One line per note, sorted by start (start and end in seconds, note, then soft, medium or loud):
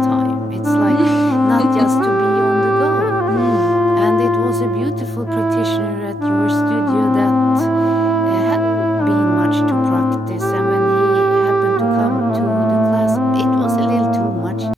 0.00 6.03 A2 soft
0.00 0.38 C4 medium
0.63 1.33 D4 medium
1.32 2.04 C4 loud
2.02 3.04 G4 loud
3.02 3.13 A4 medium
3.12 3.23 G4 medium
3.21 3.30 F4 medium
3.28 3.32 G4 medium
3.28 3.40 G4 medium
3.39 4.98 F4 loud
5.24 5.93 E4 medium
6.19 14.74 A2 soft
6.19 6.91 D4 medium
6.89 7.62 C4 medium
7.60 9.04 E4 medium
9.02 9.73 D4 medium
9.72 10.15 C4 medium
10.40 11.80 G4 loud
11.78 12.12 A#3 medium
12.10 12.23 C4 medium
12.22 12.32 A#3 medium
12.30 12.39 A3 medium
12.38 12.48 A#3 medium
12.47 13.17 A3 medium
13.16 13.64 C4 medium
13.62 14.28 A#3 medium
14.55 14.74 A3 medium